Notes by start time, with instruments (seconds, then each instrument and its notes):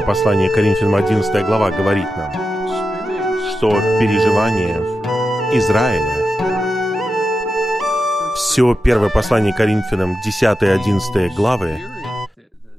Already playing: guzheng B2, hammered dulcimer D4 A4 B4 D5
0.00 xiao B4, dizi F#5
0.04 xiao A4
0.10 xiao A4, hammered dulcimer A4, dizi A5
0.83 hammered dulcimer A4
0.98 guzheng F#3, xiao F#4, hammered dulcimer F#4
1.02 dizi F#5
1.36 hammered dulcimer E4, dizi E5
1.62 xiao E4
1.67 xiao D4, hammered dulcimer D4, dizi D5
2.03 hammered dulcimer F#4, dizi F#5
2.29 dizi A5
2.33 guzheng F#3, xiao F#4, dizi F#5
2.38 hammered dulcimer F#4
2.63 hammered dulcimer F#4
2.69 hammered dulcimer E4, dizi E5
3.05 hammered dulcimer F#4, xiao F#4, dizi F#5
3.10 dizi A5
3.18 hammered dulcimer F#4, xiao F#4, dizi F#5
3.70 guzheng A2, xiao A4, hammered dulcimer A4, dizi A5
4.06 xiao A4, hammered dulcimer A4, dizi A5
4.64 hammered dulcimer A4
5.04 guzheng B2, hammered dulcimer B4, xiao B4, dizi B5
5.38 hammered dulcimer A4, xiao A4, dizi A5
6.08 hammered dulcimer A4
6.39 guzheng F#3, hammered dulcimer F#4, dizi F#5
6.43 xiao F#4
6.50 dizi A5
6.55 hammered dulcimer F#4, xiao F#4, dizi F#5
6.94 dizi A5
6.99 hammered dulcimer B4, xiao B4, dizi B5
7.06 hammered dulcimer A4, xiao A4, dizi A5
7.45 xiao A4, hammered dulcimer A4, dizi A5
7.80 xiao D5, hammered dulcimer D5, dizi D6
8.90 dizi D5
8.96 dizi E5
9.03 dizi D5
9.24 guzheng F#3, dizi F#5
9.96 dizi A5
10.65 guzheng B2, dizi B5
11.18 dizi A5
11.35 dizi A5
12.03 guzheng B2, dizi B5